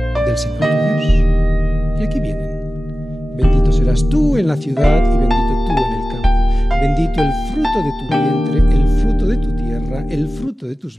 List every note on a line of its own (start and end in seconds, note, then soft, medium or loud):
0.00 0.57 A#1 loud
0.00 0.56 A#2 medium
0.00 0.57 A#3 medium
0.00 0.58 D4 medium
0.00 0.59 A4 medium
0.00 0.12 C5 medium
0.15 0.59 D5 medium
0.59 3.39 D3 medium
0.59 3.38 D#3 medium
0.59 3.38 A#3 medium
0.59 4.33 D#5 medium
0.64 3.40 G4 medium
1.08 3.39 D#1 loud
3.42 4.33 D#1 loud
3.42 4.84 D3 medium
3.42 4.83 D#3 medium
3.42 4.80 A#3 medium
3.42 4.84 G4 medium
4.77 4.83 E5 medium
4.81 5.79 D1 loud
4.81 8.06 A#3 medium
4.81 8.08 F4 medium
4.81 5.32 F5 medium
4.86 8.09 G4 medium
5.31 5.71 A5 loud
5.70 5.77 G#5 medium
5.77 6.22 C1 medium
5.77 6.25 A5 loud
6.24 8.07 D1 loud
6.24 6.72 G5 medium
6.71 7.14 F5 medium
7.18 7.66 G5 medium
7.65 8.08 A5 medium
8.09 10.41 D#3 medium
8.09 10.42 A#3 medium
8.09 10.42 D4 medium
8.09 10.48 G5 medium
8.14 10.43 G4 medium
8.58 10.42 D#1 loud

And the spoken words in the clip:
del Señor tu Dios. Y aquí vienen. Bendito serás tú en la ciudad y bendito tú en el campo. Bendito el fruto de tu vientre, el fruto de tu tierra, el fruto de tus